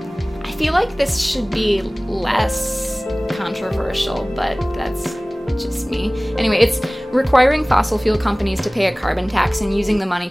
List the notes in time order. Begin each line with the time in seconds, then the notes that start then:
Already playing: D#3 F3 G3 A#3 D4 F4 G4
0.01 closed hi-hat
0.19 D#1, kick, closed hi-hat
0.45 closed hi-hat
0.64 kick, closed hi-hat
0.89 closed hi-hat
1.09 kick, closed hi-hat
1.32 F1, closed hi-hat
1.50 F#1 C#3 F#3 G#3 A#3 F4, snare, closed hi-hat
1.78 closed hi-hat
1.95 F#1, closed hi-hat
2.22 closed hi-hat
2.32 D5
2.38 F1 C3 F3 G3 A3 C4 E4 C5 E5, kick, closed hi-hat
2.66 closed hi-hat
2.85 closed hi-hat
3.06 A1 A4, closed hi-hat
3.29 snare, closed hi-hat
3.54 closed hi-hat
3.70 F1 G4, kick, closed hi-hat
3.97 closed hi-hat
4.16 closed hi-hat
4.42 closed hi-hat
4.59 F4, kick, closed hi-hat
4.85 G1, closed hi-hat
5.04 snare, closed hi-hat
5.31 closed hi-hat
5.47 A#1 C3 F3 A#3 C4 D4 A#4, kick, closed hi-hat
5.75 closed hi-hat
5.92 A#1 A4, closed hi-hat
6.36 C5, closed hi-hat
6.61 A1, kick, closed hi-hat
6.82 snare, closed hi-hat
7.25 A#1, kick, closed hi-hat
7.51 closed hi-hat
7.70 kick, closed hi-hat
7.95 closed hi-hat
8.14 kick, closed hi-hat
8.38 C2, closed hi-hat
8.57 A#2, snare, closed hi-hat
9.02 A#1, closed hi-hat
9.29 closed hi-hat
9.44 F1 C3 F3 G3 E4 A4, kick, closed hi-hat
9.72 closed hi-hat
9.89 G3 A3 E4, closed hi-hat